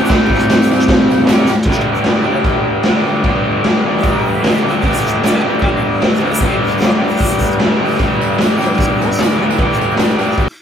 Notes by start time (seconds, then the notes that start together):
Already playing: C3 G3 C4 E4 G4
0.05 G5, crash
0.10 kick, snare, tambourine
0.30 kick
0.49 snare, tambourine, crash
0.62 tambourine
0.71 tambourine
0.88 kick, snare, crash
0.93 tambourine
1.11 tambourine
1.27 C3 G3 C4, snare, tambourine, crash
1.31 E4 G4
1.40 tambourine
1.47 snare, tambourine
1.65 G2 D3 G3 B3 D4, kick, crash
1.70 G4
2.04 G3 B3, snare, crash
2.08 D4 G4
2.25 D4 G4
2.29 G3 B3
2.44 kick, crash
2.83 G2 D3 G3, snare, crash
2.88 B3 D4 G4
3.04 B3 D4 G4
3.09 G3
3.24 G2 D3 G3 B3, kick, crash
3.28 D4 G4
3.64 G3 B3, snare, crash
3.68 D4 G4
3.85 B3 D4 G4
3.89 G3
4.03 kick, crash
4.43 G2 D3 G3 B3, snare, crash
4.47 D4 G4
4.63 B3 D4 G4
4.68 G3
4.82 G2 D3 G3 B3 D4, kick, crash
4.86 G4
5.22 G3 B3 D4, snare, crash
5.26 G4
5.41 B3 D4 G4
5.45 G3
5.62 kick, crash
6.00 G2 D3 G3 B3 D4, snare, crash
6.04 G4
6.20 B3 D4 G4
6.25 G3
6.40 G2 D3 G3 B3 D4 G4, kick, crash
6.79 G3 B3 D4, snare, crash
6.84 G4
6.99 B3 D4 G4
7.03 G3
7.20 kick, crash
7.40 kick
7.59 G2 D3 G3 B3 G4, snare, crash
7.63 D4
7.79 B3 D4 G4
7.84 G3
7.99 G2 D3 G3 B3 D4, kick, crash
8.03 G4
8.21 tambourine
8.31 tambourine
8.38 G3 B3 D4, snare, tambourine, crash
8.44 G4
8.51 tambourine
8.58 B3 D4 G4, tambourine
8.63 G3
8.78 kick, crash
8.82 tambourine
9.02 tambourine
9.18 G2 D3 G3 B3 D4, snare, crash
9.22 G4, tambourine
9.39 B3 D4 G4
9.44 G3
9.50 tambourine
9.58 G2 D3 G3 B3 D4, kick, crash
9.62 G4
9.81 tambourine
9.91 tambourine
9.96 G3 B3 D4, snare, tambourine, crash
10.01 G4
10.11 tambourine
10.17 G3 B3 D4 G4, tambourine
10.29 tambourine
10.37 kick, tambourine, crash